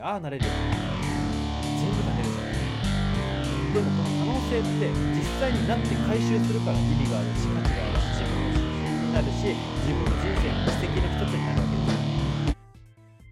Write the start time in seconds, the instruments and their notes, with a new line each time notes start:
0.40 fingered electric bass D1, distorted electric guitar D2 A2 D3, open hi-hat
0.72 fingered electric bass F#1, open hi-hat
1.02 open hi-hat
1.32 fingered electric bass D2, open hi-hat
1.63 open hi-hat
1.92 fingered electric bass A1, open hi-hat
2.23 open hi-hat
2.52 fingered electric bass C2, open hi-hat
2.83 fingered electric bass G1, distorted electric guitar G2 D3 G3, open hi-hat
3.13 fingered electric bass C2, open hi-hat
3.44 open hi-hat
3.73 fingered electric bass G2, open hi-hat
4.05 open hi-hat
4.33 fingered electric bass D2, open hi-hat
4.64 open hi-hat
4.93 fingered electric bass E1, open hi-hat
5.22 fingered electric bass A#1, distorted electric guitar A#2 F3 A#3, open hi-hat
5.54 fingered electric bass D2, open hi-hat
5.85 open hi-hat
6.14 fingered electric bass A#2, open hi-hat
6.44 open hi-hat
6.75 fingered electric bass F1, open hi-hat
7.05 open hi-hat
7.35 fingered electric bass G1, open hi-hat
7.64 fingered electric bass D#1, distorted electric guitar D#2 A#2 D#3, kick, open hi-hat
7.95 fingered electric bass G1, kick, open hi-hat
8.25 open hi-hat
8.55 fingered electric bass D#2, kick, open hi-hat
8.86 open hi-hat
9.16 fingered electric bass A#1, kick, open hi-hat
9.46 open hi-hat
9.76 fingered electric bass F1, open hi-hat
9.92 fingered electric bass D#1
10.06 fingered electric bass D1, distorted electric guitar D2 A2 D3, kick, open hi-hat
10.36 fingered electric bass F#1, kick, open hi-hat
10.67 snare, open hi-hat
10.97 fingered electric bass D2, kick, open hi-hat
11.27 open hi-hat
11.57 fingered electric bass A1, kick, open hi-hat
11.87 snare, open hi-hat
12.16 fingered electric bass C2, open hi-hat
12.47 fingered electric bass G1, distorted electric guitar G2 D3 G3, kick, open hi-hat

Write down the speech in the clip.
ああ、なれるよと。全部なれるじゃん。でもこの可能性って実際になって回収するから意味があるし価値があるし自分の自信になるし自分の人生の奇跡の一つになるわけですよね。